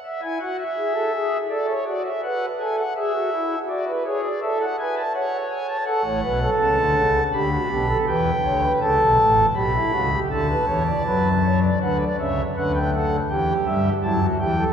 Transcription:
<<
  \new Staff \with { instrumentName = "Pipe organ" } { \time 4/4 \key d \major \tempo 4 = 81 << { e''16 gis''16 fis''16 e''4~ e''16 d''16 cis''16 d''16 e''16 fis''8 gis''16 fis''16 | e''4 d''16 b'16 cis''16 d''16 e''16 fis''16 gis''16 a''16 fis''8 gis''16 a''16 | fis''4 a''4 b''4 g''4 | a''4 b''4 a''2 |
\key b \minor fis''16 d''16 e''8 fis''16 g''16 fis''8 g''8 e''8 a''8 g''8 | } \\ { r16 e'16 fis'8 gis'16 a'16 gis'8 a'8 fis'8 b'8 a'8 | gis'16 fis'16 e'8 fis'8 gis'8 a'8 b'8 cis''4 | a'16 cis''16 b'16 a'4~ a'16 g'16 fis'16 g'16 a'16 b'8 cis''16 b'16 | a'4 g'16 e'16 fis'16 g'16 a'16 b'16 cis''16 d''16 b'8 cis''16 d''16 |
b'8 cis''8 b'8 a'8 g'4 e'16 fis'16 g'16 a'16 | } >> }
  \new Staff \with { instrumentName = "Pipe organ" } { \clef bass \time 4/4 \key d \major r1 | r1 | r16 <a,, a,>16 <b,, b,>8 <cis, cis>16 <d, d>16 <cis, cis>8 <d, d>8 <b,, b,>8 <e, e>8 <d, d>8 | <cis, cis>16 <b,, b,>16 <a,, a,>8 <b,, b,>8 <cis, cis>8 <d, d>8 <e, e>8 <fis, fis>4 |
\key b \minor <d, d>8 <cis, cis>8 <d, d>4 <e, e>8 <g, g>8 <fis, fis>8 <e, e>8 | }
>>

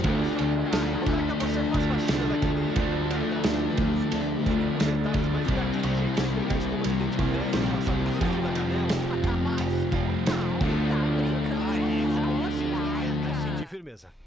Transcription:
<<
  \new Staff \with { instrumentName = "String machine" } { \time 4/4 \key d \minor \tempo 4 = 88 << { <d'' a''>1~ | <d'' a''>1 | <c'' g''>1~ | <c'' g''>2.~ <c'' g''>8 <d' f' a' f''>8~ |
<d' f' a' f''>1 | } \\ { <f' a'>1~ | <f' a'>1 | <e' bes'>1 | <f' g'>2.~ <f' g'>8 r8 |
r1 | } >> }
  \new Staff \with { instrumentName = "Overdriven electric guitar" } { \clef bass \time 4/4 \key d \minor <d f a d'>2~ <d f a d'>8 <d f a d'>8 <d f a d'>4 | <d f a d'>2~ <d f a d'>8 <d f a d'>8 <d f a d'>4 | <c g bes e'>2~ <c g bes e'>8 <c g bes e'>8 <c g bes e'>4 | <f g c' f'>2~ <f g c' f'>8 <f g c' f'>8 <f g c' f'>8 <d f a d'>8~ |
<d f a d'>1 | }
  \new Staff \with { instrumentName = "Distorted electric guitar" } { \clef bass \time 4/4 \key d \minor <d a d'>1 | <d a d'>1 | <c g c'>1 | <f, c f>2.~ <f, c f>8 <d a d'>8~ |
<d a d'>1 | }
  \new Staff \with { instrumentName = "Picked electric bass" } { \clef bass \time 4/4 \key d \minor d,8 d,8 d,8 d,8 d,8 d,8 c,8 d,8 | d,4 d,8 d,8 d,8 d,8 d,8 d,8 | c,8 c,8 c,8 c,8 c,8 c,8 bes,,8 c,8 | f,,4 f,,8 f,,8 f,,8 f,,8 f,,8 d,8~ |
d,1 | }
  \new DrumStaff \with { instrumentName = "Drums" } \drummode { \time 4/4 <bd cymr>8 cymr8 <cymr sn>8 <bd cymr>8 cymr8 <bd cymr>8 <cymr sn>8 <bd cymr>8 | <bd cymr>8 cymr8 <cymr sn>8 <bd cymr>8 cymr8 <bd cymr>8 <cymr sn>8 <bd cymr>8 | <bd cymr>8 cymr8 <cymr sn>8 <bd cymr>8 cymr8 <bd cymr>8 <cymr sn>8 <bd cymr>8 | <bd cymr>8 cymr8 <cymr sn>8 <bd cymr>8 cymr8 <bd cymr>8 <cymr sn>8 <cymc bd>8 |
r4 r4 r4 r4 | }
>>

